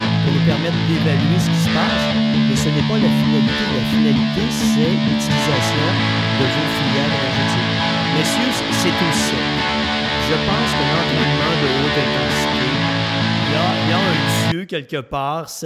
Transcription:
X:1
M:4/4
L:1/8
Q:1/4=132
K:A
V:1 name="Distorted electric guitar"
[A,,E,] [A,,E,] [A,,E,] [A,,E,] [A,,E,] [A,,E,] [A,,E,] [A,,E,A,] | [D,A,D] [D,A,] [D,A,] [D,A,] [D,A,] [D,A,] [D,A,] [D,A,D] | [D,A,] [D,A,] [D,A,] [D,A,] [D,A,] [D,A,] [D,A,] [D,A,D] | [A,,E,A,CE] [A,CE] [E,A,CE] [A,CE] [A,,E,A,CE]2 [E,A,CE] [A,CE] |
[A,,E,A,CE] [A,CE] [E,A,CE] [A,CE] [A,,E,A,CE]2 [E,A,CE] [A,CE] | [D,A,DF] [A,DF] [D,A,DF] [A,DF] [D,A,DF]2 [D,A,DF] [A,DF] | [D,A,DF] [A,DF] [D,A,DF] [A,DF] [D,A,DF]2 [D,A,DF] [A,DF] | [A,,E,A,CE]2 [E,A,CE] [A,CE]2 [A,CE] [A,,E,A,CE]2 |]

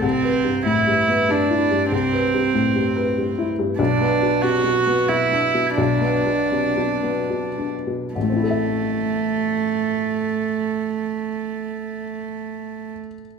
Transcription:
X:1
M:3/4
L:1/8
Q:1/4=86
K:Am
V:1 name="Cello"
C2 E2 D2 | C4- C z | D2 ^F2 E2 | D4- D z |
A,6- | A,6 |]
V:2 name="Upright piano" clef=bass
(3C,, B G,, (3A,, G,, B, (3G,, E G,, | (3C,, B G,, (3A,, G,, B (3G,, E G,, | (3B,,, B, B,, (3C, B,, B, (3B,, D B,, | (3B,,, B, B,, (3C, B,, B, (3B,, D B,, |
[A,,,A,,CEAe]6- | [A,,,A,,CEAe]6 |]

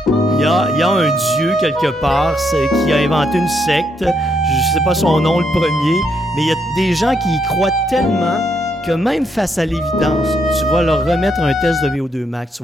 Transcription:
X:1
M:4/4
L:1/8
Q:"Swing" 1/4=60
K:Ebdor
V:1 name="Harmonica"
e3 _c d2 a2 | =g2 c'2 b2 g2 | f2 z e3 g2 |]
V:2 name="Grand piano"
[A,_CEG]4 z [A,CEF]3 | z2 [=G,B,=DF]6 | [=G,B,DF]4 [^G,B,^D=E]4 |]
V:3 name="Upright bass" clef=bass
A,,,4 D,,4 | E,,4 B,,,4 | =G,,,3 D,, C,,4 |]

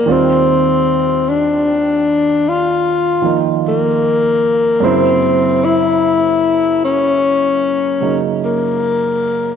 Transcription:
X:1
M:4/4
L:1/8
Q:"Swing" 1/4=50
K:Eb
V:1 name="Tenor saxophone"
C2 D2 F2 B,2 | ^B, =E2 ^C3 ^A,2 |]
V:2 name="Grand piano" clef=bass
[E,,E,G,CF]4- [E,,E,G,CF] [E,F,B,E]3 | [^F,,^C,^A,=E^B]4- [F,,C,A,EB] [C,^F,A,_E]3 |]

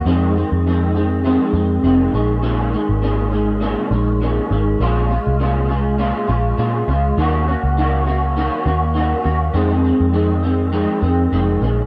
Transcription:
X:1
M:4/4
L:1/16
Q:"Swing 16ths" 1/4=101
K:Bbm
V:1 name="Clean electric guitar" clef=bass
[F,,E,A,C]2 [E,A,C]2 [F,,E,A,C]2 [E,A,C]2 [F,,E,A,C]2 [E,A,C]2 [F,,E,A,C]2 [E,A,D]2 | [B,,E,A,D]2 [E,A,D]2 [B,,E,A,D]2 [E,A,D]2 [B,,E,A,D]2 [E,A,D]2 [B,,E,A,D]2 [E,A,D]2 | [B,,A,DF]2 [A,DF]2 [B,,A,DF]2 [A,DF]2 [B,,A,DF]2 [A,DF]2 [B,,A,DF]2 [A,DF]2 | [E,B,DG]2 [B,DG]2 [E,B,DG]2 [B,DG]2 [E,B,DG]2 [B,DG]2 [E,B,DG]2 [B,DG]2 |
[F,,E,A,C]2 [E,A,C]2 [F,,E,A,C]2 [E,A,C]2 [F,,E,A,C]2 [E,A,C]2 [F,,E,A,C]2 [E,A,D]2 |]
V:2 name="Picked electric bass" clef=bass
F,,3 F,,6 z F,,2 F,,,2 B,,,2- | B,,,3 A,,,6 z B,,,4 A,,,2 | B,,,3 C,,6 z B,,,2 B,,2 D,,2 | E,,3 D,,6 z E,,4 E,,2 |
F,,3 F,,6 z F,,2 F,,,2 B,,,2 |]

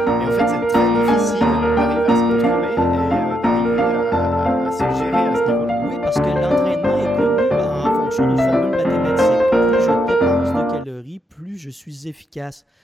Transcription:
X:1
M:4/4
L:1/8
Q:"Swing" 1/4=177
K:Bb
V:1 name="Upright piano"
b B f B b B _a B | b B g B b B f B | a A f A b B f B | a A f A a A [Af] [AB] |
d f2 d2 c d d | c d B c d2 A B- | B =e d c2 B c c | B c A B d2 z2 |]
V:2 name="Upright piano" clef=bass
[B,,,B,,]2 [F,B,D]2 [B,,,B,,]2 [_A,B,D]2 | [E,,,E,,]2 [G,B,D]2 [B,,,B,,]2 [F,B,D]2 | [F,,,F,,]2 [F,A,E]2 [B,,,B,,]2 [F,B,D]2 | [F,,,F,,]2 [F,A,C]2 [C,,C,]2 [F,A,C]2 |
[B,,,B,,]2 [F,B,D]2 [D,,D,]2 [^F,CD]2 | [G,,,G,,]2 [G,B,D]2 [D,,,D,,]2 [G,B,D]2 | [C,,C,]2 [G,C=E]2 [F,,,F,,]2 [A,_EF]2 | [B,,,B,,]2 [B,DF]2 [F,,,F,,]2 [B,DF]2 |]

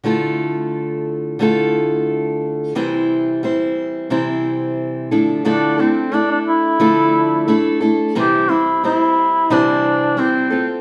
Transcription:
X:1
M:4/4
L:1/16
Q:1/4=89
K:Dm
V:1 name="Duduk"
z16 | z16 | D2 C2 D D E8 z2 | G2 E2 E4 D4 C3 z |]
V:2 name="Steel-string acoustic guitar"
[D,A,EFA]8 [D,A,EFA]8 | [C,E,G,CEc]4 [G,CEc]4 [C,E,G,CEc]6 [D,F,A,DEA]2 | [D,F,A,DEA]2 [A,DEA]2 [A,DEA]4 [D,F,A,DEA]4 [A,DEA]2 [A,DEA]2 | [C,E,G,CEc]2 [G,CEc]2 [G,CEc]4 [C,E,G,CEc]4 [G,CEc]2 [CFA]2 |]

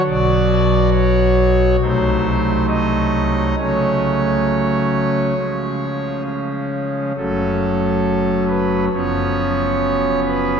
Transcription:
X:1
M:4/4
L:1/8
Q:1/4=68
K:F#m
V:1 name="Pipe organ"
d2 c2 =c2 _e2 | c6 z2 | A3 B c3 B |]
V:2 name="Pipe organ" clef=bass
[B,,,B,,F,F]4 [=C,,=C,_G,A,_E]4 | [C,F,A,C]4 [C,^E,G,C]4 | [F,,,F,,F,A,C]4 [F,,,F,,^E,B,C]4 |]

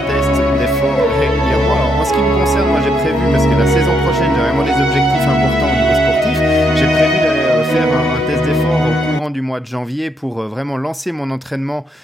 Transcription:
X:1
M:3/4
L:1/8
Q:1/4=59
K:C#m
V:1 name="Violin section"
c e c e c e | e f e f e f | d f d f d f |]
V:2 name="Violin section"
c2 A2 G2 | ^A3 f e2 | d3 B2 z |]
V:3 name="Viola section"
[CE] [B,C] [CE] [B,C] [CE] [B,C] | [^A,E] [CF] [A,E] [CF] [A,E] [CF] | [DF] [B,D] [DF] [B,D] [DF] [B,D] |]
V:4 name="Cello section" clef=bass
C,2 C,2 C,2 | C,2 C,2 C,2 | D,2 D,2 D,2 |]
V:5 name="Double bass section" clef=bass
C,,2 C,,2 C,,2 | C,,2 C,,2 C,,2 | D,,2 D,,2 D,,2 |]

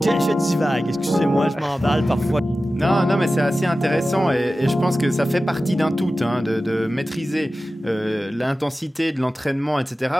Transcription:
X:1
M:4/4
L:1/16
Q:"Swing 16ths" 1/4=85
K:Ebdor
V:1 name="Tine electric piano" clef=bass
[E,G,A,DF]4 z2 [E,G,A,DA] [E,G,A,DA] z2 [E,,B,,C,G,A,B,F]4 z2 | [D,F,A,CF]4 z [Af] [Fd] [CA]2 z [D,F,A,B,F]4 z2 | [E,G,A,DF]16 |]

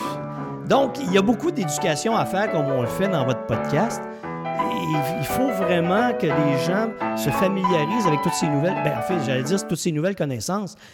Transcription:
X:1
M:4/4
L:1/16
Q:"Swing" 1/4=172
K:D
V:1 name="Upright piano"
[dd']12- [dd']2 z2 | z2 [df]2 [fa]4 [df]4 [ce]2 [Bd]2 | [Ac]2 [ce]2 [Ac]4 [Ad]2 [Ad]6 | z2 [eg]2 [gb]4 [eg]4 [df]2 [ce]2 |
[B^d]2 [df]2 [Bd]4 [Be]2 [Be]6 | [K:A] [ea]3 g [ac']3 [=gb]3 [fa]2 [gb]2 [fa]2 | [eg]3 a [eg]2 [df]8- [df]2 |]
V:2 name="Upright piano" clef=bass
[D,,D,]4 [C,,C,]4 [B,,,B,,]4 [C,,C,]4 | D,4 [F,DA]4 A,,4 [F,DA]4 | E,,4 [G,A,]4 D,,4 [F,A,A]4 | E,,4 [G,B,G]4 B,,4 [G,B,G]4 |
F,,4 [A,B,F]4 E,,4 [G,B,G]4 | [K:A] A,,4 [E,CA]4 A,,4 [=G,CA]4 | D,4 [A,DA]4 A,,4 [A,DA]4 |]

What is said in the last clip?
Donc, il y a beaucoup d'éducation à faire comme on le fait dans votre podcast il faut vraiment que les gens se familiarisent avec toutes ces nouvelles. Ben, en fait, j'allais dire toutes ces nouvelles connaissances,